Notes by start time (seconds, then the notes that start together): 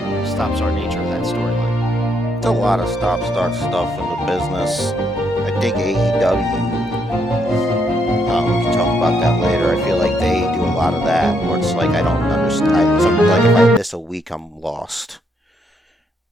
0.01 G1 G2 G3 A#3 D4 G4 D5
0.40 D#2 G3 C4 D#4 G4 C5
0.80 F1 F2 A3 C4 D#4 F4 C5
1.21 A#1 A#2 A#3 D4 F4 C5
1.61 A#3 D4 F4 A#4
1.82 G5
2.02 F5
2.22 D#5
2.42 A#1 A#2 F3 A#3 D4 F4 A#4 D5
2.62 A#1 A#2 A#3 D4 F4 A#4
2.81 A#1 A#2 A#3 D4 F4 A#4 C5 D6
3.01 A#1 A#2 A#3 D4 F4 A#4
3.20 A#1 A#2 A#3 D4 F4 A#4 D5
3.39 A#1 A#2 A#3 D4 F4 A#4 D#5
3.60 D2 D3 A#3 D4 F4 A#4 F5 A#5
3.79 D2 D3 A#3 D4 F4 A#4
3.99 D2 D3 A#3 D4 F4 A#4 F5 A#5
4.18 D2 D3 A#3 D4 F4 A#4 G5
4.38 D2 D3 A#3 D4 F4 A#4 F5
4.57 D2 D3 A#3 D4 F4 A#4 D5
4.76 G1 G2 A#3 D4 G4 A#4 C5 G5
4.96 G1 G2 A#3 D4 G4 A#4
5.16 G1 G2 A#3 D4 G4 A#4 A#5
5.35 G1 G2 A#3 D4 G4 A#4
5.55 G1 G2 A#3 D4 G4 A#4 C5 A5
5.74 G1 G2 A#3 D4 G4 A#4 D#5
5.94 A#1 A#2 A#3 D4 G4 A#4 D5 G5
6.13 A#1 A#2 A#3 D4 G4 A#4
6.32 A#1 A#2 A#3 D4 G4 A#4 G5 A#5
6.52 A#1 A#2 A#3 D4 G4 A#4
6.72 A#1 A#2 A#3 D4 G4 A#4 G5
6.91 A#1 A#2 A#3 D4 G4 A#4
7.09 A1 A2 F3 C4 F4 C5 F5 A5
7.29 A1 A2 F3 C4 F4 C5 C#5
7.48 A1 A2 F3 C4 F4 C5 D#5 C6
7.69 A1 A2 F3 C4 F4 C5
7.87 A1 A2 F3 C4 F4 C5 F5 C6
8.07 A1 A2 F3 C4 F4 C5 F#5
8.26 A#1 A#2 F3 C#4 F4 A#4 F5 C#6
8.46 A#1 A#2 F3 C#4 F4 A#4
8.64 A#1 A#2 F3 C#4 F4 A#4 D#5
8.83 A#1 A#2 F3 C#4 F4 A#4 G#5
9.03 A#1 A#2 F3 C#4 F4 A#4 F#5 D#6
9.22 A#1 A#2 F3 C#4 F4 A#4 F5
9.42 C#2 F3 A#3 C#4 F4 A#4 D#5 C#6
9.61 C#2 F3 C#4 F4 A#4 C5
9.81 C#2 F3 C#4 F4 A#4 C#5 F6
10.01 C#2 F3 C#4 F4 A#4
10.20 D#2 F#3 A#3 D#4 A#4 F#5 D#6
10.40 D#2 F#3 A#3 D#4 A#4
10.61 F1 F2 F3 A#3 C#4 A#4 F#5 C#6
10.81 F1 F2 F3 A#3 C#4 A#4
11.00 F1 F2 F3 A#3 C#4 A#4 F5
11.08 D#5
11.15 F5
11.21 F1 F2 F3 G#3 A#3 C#4 G#4 A#4 G#5
11.41 F1 F2 F3 F#3 A3 C4 F#4 C5 F#5
11.61 F1 F2 F3 A3 C4 F4 C5 F5
11.81 D#2 A#2 D#3 D#4 D#5
12.01 C2 C3 C4 C5
12.21 C#2 C#3 C#4 C#5
12.60 D#2 D#3 D#4 D#5
12.98 F2 F3 F4 F5
13.18 G#2 G#3 G#4 G#5
13.37 A#2 A#3 A#4 A#5
13.56 A#2 A#3 A#4 A#5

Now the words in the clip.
stop start nature of that storyline. It's a lot of stop start stuff in the business. I think AEW, uh, we could talk about that later. I feel like they do a lot of that, or it's like I don't understand. I, some, like if I miss a week, I'm lost.